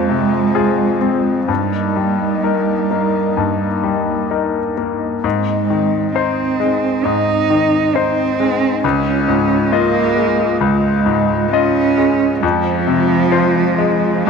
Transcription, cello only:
0.00 1.49 G#3 medium
1.49 4.26 G3 medium
5.24 6.10 G#3 medium
6.15 7.06 C4 medium
7.05 7.96 D#4 medium
7.95 8.84 C4 medium
8.85 9.73 C#4 medium
9.72 10.62 A#3 medium
10.60 11.53 G#3 medium
11.52 12.44 C#4 medium
12.43 14.28 F3 medium

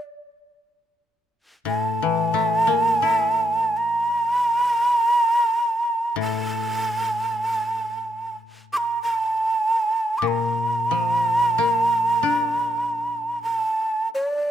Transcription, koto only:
0.00 0.23 F4 soft
0.00 0.92 A#4 soft
1.65 5.03 A2 soft
2.02 4.71 E3 soft
2.34 5.03 A3 soft
2.67 5.36 A#3 soft
3.02 5.70 E4 soft
6.16 9.54 A2 soft
10.22 13.60 A#2 soft
10.91 13.56 F3 soft
11.58 14.23 A#3 soft
12.23 14.51 D4 soft

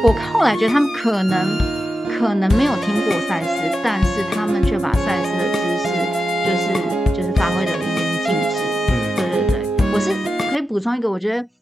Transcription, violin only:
0.00 0.41 A#5 medium
0.39 0.71 C#6 medium
0.69 1.02 D#6 medium
1.01 1.14 F6 medium
1.15 2.17 F6 medium
2.53 2.84 C#5 medium
2.83 3.42 D#5 medium
3.43 3.75 F5 medium
3.74 4.64 C#5 medium
4.95 5.26 C#5 medium
5.24 5.86 D#5 medium
5.85 6.13 F5 loud
6.14 7.01 F5 loud
7.36 7.65 D#5 medium
7.66 7.76 D#5 medium
7.74 7.82 C#5 medium
7.80 8.27 D#5 loud
8.26 8.56 F5 loud
8.56 9.44 D#5 medium
9.81 10.12 C#5 medium
10.11 10.28 D#5 medium
10.26 10.55 F5 medium

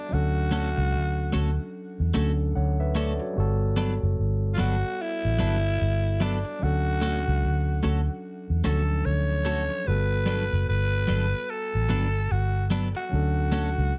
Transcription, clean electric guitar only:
0.51 0.68 A3 medium
0.51 0.68 C#4 medium
0.51 0.69 F#4 medium
0.51 0.69 A4 medium
1.32 1.49 A3 medium
1.32 1.50 C#4 medium
1.32 1.50 F#4 medium
1.32 1.50 A4 medium
2.14 2.31 A3 medium
2.14 2.31 C#4 medium
2.14 2.31 F#4 medium
2.14 2.31 A4 medium
2.95 3.12 A3 medium
2.95 3.12 C#4 medium
2.95 3.12 F#4 medium
2.95 3.13 A4 medium
3.20 muted clean electric guitar stroke soft
3.76 3.93 F#3 medium
3.76 3.93 B3 medium
3.76 3.94 D4 medium
3.76 3.94 A4 medium
4.58 4.75 F#3 medium
4.58 4.75 B3 medium
4.58 4.75 D4 medium
4.58 4.75 A4 medium
5.38 5.56 F#3 medium
5.38 5.56 B3 medium
5.38 5.56 D4 medium
5.38 5.56 A4 medium
6.20 6.37 F#3 medium
6.20 6.37 B3 medium
6.20 6.38 D4 medium
6.20 6.38 A4 medium
6.45 muted clean electric guitar stroke soft
7.01 7.18 A3 medium
7.01 7.19 C#4 medium
7.01 7.19 F#4 medium
7.01 7.19 A4 medium
7.83 8.00 A3 medium
7.83 8.00 C#4 medium
7.83 8.00 F#4 medium
7.83 8.00 A4 medium
8.64 8.81 A3 medium
8.64 8.81 C#4 medium
8.64 8.81 F#4 medium
8.64 8.82 A4 medium
9.45 9.62 A3 medium
9.45 9.62 C#4 medium
9.45 9.63 F#4 medium
9.45 9.63 A4 medium
9.70 muted clean electric guitar stroke soft
10.26 10.43 F#3 medium
10.26 10.43 B3 medium
10.26 10.44 D4 medium
10.26 10.44 A4 medium
11.07 11.25 F#3 medium
11.07 11.25 B3 medium
11.07 11.25 D4 medium
11.07 11.25 A4 medium
11.89 12.06 F#3 medium
11.89 12.06 B3 medium
11.89 12.07 D4 loud
11.89 12.07 A4 loud
12.70 12.87 F#3 medium
12.70 12.88 B3 medium
12.70 12.88 D4 medium
12.70 12.88 A4 medium
12.95 muted clean electric guitar stroke medium
13.52 13.69 A3 medium
13.52 13.69 C#4 medium
13.52 13.69 F#4 medium
13.52 13.70 A4 medium

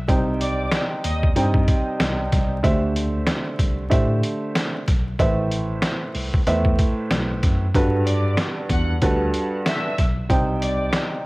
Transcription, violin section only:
0.41 0.70 D5 medium
0.41 0.70 D6 medium
1.04 1.21 D#5 medium
1.04 1.21 D#6 medium
8.07 8.35 D5 medium
8.07 8.36 D6 medium
8.71 8.87 F#5 medium
8.71 8.88 F#6 medium
9.66 9.95 E5 medium
9.66 9.95 E6 medium
10.63 10.91 D5 medium
10.63 10.91 D6 medium

